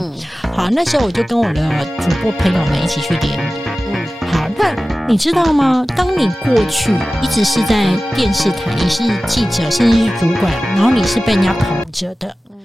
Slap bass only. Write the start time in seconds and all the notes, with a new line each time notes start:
0.44 A#1
0.86 A#2
1.00 muted slap bass stroke
1.14 A#2
1.42 G#2
1.56 muted slap bass stroke
1.70 A#2
1.98 F2
2.12 A#2
2.39 G#2
2.54 A1
2.67 A#1
3.10 A#2
3.22 muted slap bass stroke
3.38 A#2
3.66 G#2
3.78 muted slap bass stroke
3.94 A#2
4.21 F2
4.34 A#2
4.62 G#2
4.77 D2
4.90 D#2
5.33 D#3
5.46 muted slap bass stroke
5.61 D#3
5.89 A#2
6.17 D#3
6.44 A#2
6.58 D#3
6.85 A#2
7.00 D2
7.13 D#2
7.56 D#3
7.69 muted slap bass stroke
7.84 D#3
8.12 A#2
8.39 D#3
8.68 A#2
8.81 D#3
9.09 A#2
9.23 A1
9.36 A#1
9.79 A#2
9.92 muted slap bass stroke
10.07 A#2
10.35 G#2
10.48 muted slap bass stroke
10.63 A#2
10.91 F2
11.04 A#2
11.32 G#2
11.47 A1
11.60 A#1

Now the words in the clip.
嗯、好，那时候我就跟我的主播朋友们一起去联谊。嗯，好，那你知道吗？当你过去一直是在电视台，你是记者，甚至是主管，然后你是被人家捧着的，